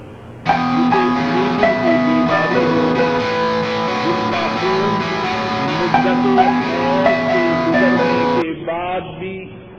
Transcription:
0.46 0.86 E2 medium
0.46 0.86 B2 medium
0.46 0.92 G5 medium
0.90 1.12 E2 medium
0.90 1.12 B2 medium
0.90 1.61 G#5 medium
1.14 1.54 E2 medium
1.14 1.54 C#3 medium
1.58 1.80 E2 medium
1.58 1.80 C#3 medium
1.63 1.85 E5 loud
1.82 2.22 E2 medium
1.82 2.22 B2 medium
1.88 2.30 E5 loud
2.26 2.48 E2 medium
2.26 2.48 B2 medium
2.31 2.52 D5 medium
2.50 2.90 E2 medium
2.50 2.90 C#3 medium
2.55 2.98 B4 medium
2.95 3.17 E2 medium
2.95 3.17 C#3 medium
2.99 4.30 B4 medium
3.19 3.59 A2 medium
3.19 3.59 E3 medium
3.63 3.85 A2 medium
3.63 3.85 E3 medium
3.87 4.27 A2 medium
3.87 4.27 F#3 medium
4.31 4.53 A2 medium
4.31 4.53 F#3 medium
4.56 4.95 A2 medium
4.56 4.95 E3 medium
5.00 5.21 A2 medium
5.00 5.22 E3 medium
5.23 5.63 A2 medium
5.23 5.63 F#3 medium
5.68 5.89 A2 medium
5.68 5.90 F#3 medium
5.92 6.32 E2 medium
5.92 6.32 B2 medium
5.92 6.34 G5 loud
6.36 6.58 E2 medium
6.36 6.58 B2 medium
6.36 7.05 G#5 medium
6.60 7.00 E2 medium
6.60 7.00 C#3 medium
7.04 7.26 E2 medium
7.04 7.26 C#3 medium
7.04 7.29 E5 medium
7.28 7.68 E2 medium
7.28 7.68 B2 medium
7.28 7.75 E5 medium
7.72 7.94 E2 medium
7.72 7.94 B2 medium
7.72 7.98 D5 medium
7.96 8.36 E2 medium
7.96 8.36 C#3 loud
7.96 8.42 B4 medium

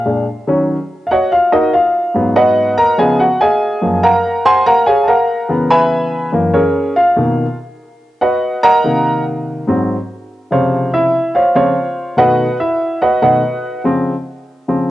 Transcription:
0.00 0.24 F5 medium
0.05 0.24 A#2 soft
0.05 0.25 G#3 soft
0.05 0.25 D4 medium
0.47 0.75 D#3 medium
0.47 0.76 F#3 medium
0.47 0.76 C#4 medium
1.07 1.09 F5 medium
1.11 1.31 F#4 medium
1.11 1.31 C#5 medium
1.11 1.31 D#5 medium
1.11 1.31 F#5 medium
1.32 1.52 F4 medium
1.32 1.52 F5 medium
1.52 1.73 D#4 medium
1.52 1.73 F#4 medium
1.52 1.73 A#4 medium
1.52 1.73 D#5 medium
1.73 2.32 F4 medium
1.73 2.32 F5 medium
2.14 2.74 G#2 medium
2.14 2.75 F#3 medium
2.14 2.75 B3 medium
2.36 2.95 F#4 medium
2.36 2.95 B4 medium
2.36 2.95 D#5 medium
2.36 2.95 F#5 medium
2.78 2.98 A#4 medium
2.78 2.98 A#5 loud
2.98 3.26 C#3 medium
2.98 3.26 F3 medium
2.98 3.27 B3 medium
2.98 3.19 G#4 medium
2.98 3.19 D#5 medium
2.98 3.19 F5 medium
2.98 3.19 G#5 medium
3.20 3.40 F#4 medium
3.20 3.40 F#5 medium
3.41 4.00 G#4 medium
3.41 4.00 D#5 medium
3.41 4.00 F5 medium
3.41 3.99 G#5 medium
3.82 4.10 F#2 medium
3.82 4.10 F3 soft
3.82 4.10 A#3 medium
4.03 4.62 A#4 medium
4.03 4.62 F5 medium
4.03 4.44 F#5 medium
4.03 4.62 A#5 medium
4.46 4.66 C5 medium
4.46 4.65 F#5 medium
4.46 4.66 G#5 medium
4.46 4.66 C6 loud
4.66 4.87 A#4 medium
4.66 4.85 F5 medium
4.66 4.87 F#5 medium
4.66 4.86 A#5 medium
4.86 5.07 G#4 medium
4.86 5.07 C#5 medium
4.86 5.07 F5 medium
4.86 5.07 G#5 medium
5.03 5.06 A5 medium
5.08 5.67 A#4 medium
5.08 5.47 F5 medium
5.08 5.67 F#5 medium
5.08 5.67 A#5 medium
5.49 6.29 C#3 medium
5.49 6.29 E3 soft
5.49 6.29 B3 medium
5.70 6.29 B4 medium
5.70 6.29 E5 medium
5.70 6.29 G#5 medium
5.70 6.29 B5 loud
6.32 6.60 F#2 medium
6.32 6.61 E3 medium
6.32 6.61 A#3 medium
6.54 6.93 C#4 medium
6.54 6.93 G#4 medium
6.54 6.93 A#4 medium
6.54 6.93 C#5 medium
6.96 7.55 F4 medium
6.96 7.55 F5 medium
7.16 7.44 B2 medium
7.16 7.45 D#3 medium
7.16 7.45 A#3 medium
8.21 8.60 F#4 medium
8.21 8.60 B4 medium
8.21 8.60 D#5 medium
8.21 8.60 F#5 medium
8.63 9.22 A#4 medium
8.63 9.22 D#5 medium
8.63 9.22 F#5 medium
8.63 9.22 A#5 loud
8.84 9.63 C3 medium
8.84 9.64 D#3 medium
8.84 9.64 A#3 medium
9.67 9.95 G#2 medium
9.67 9.95 F#3 medium
9.67 9.96 C4 medium
10.51 11.11 C3 medium
10.51 11.10 C#3 medium
10.51 11.11 F3 soft
10.51 10.90 F4 medium
10.51 10.90 C5 medium
10.51 10.90 C#5 medium
10.51 10.90 F5 medium
10.94 11.32 E4 medium
10.94 11.32 E5 medium
11.35 11.54 F4 medium
11.35 11.54 C5 medium
11.35 11.54 C#5 medium
11.35 11.54 F5 medium
11.55 11.74 C#3 soft
11.55 11.74 F3 soft
11.55 11.74 C4 medium
11.55 12.14 F4 medium
11.55 12.14 C5 medium
11.55 12.14 C#5 medium
11.55 12.14 F5 medium
12.17 12.45 B2 medium
12.17 12.46 D#3 soft
12.17 12.46 A3 medium
12.17 12.57 F#4 medium
12.17 12.57 B4 medium
12.17 12.57 D#5 medium
12.17 12.57 F#5 medium
12.60 12.99 E4 medium
12.60 12.99 E5 medium
13.02 13.21 F#4 medium
13.02 13.21 B4 medium
13.02 13.21 D#5 medium
13.02 13.21 F#5 medium
13.22 13.41 B2 soft
13.22 13.41 D#3 soft
13.22 13.41 A3 soft
13.22 13.81 F#4 medium
13.22 13.81 B4 medium
13.22 13.81 D#5 medium
13.22 13.81 F#5 medium
13.84 14.12 C#3 medium
13.84 14.12 F3 medium
13.84 14.13 C4 medium
14.68 14.87 C#3 soft
14.68 14.87 F3 soft
14.68 14.87 C4 medium

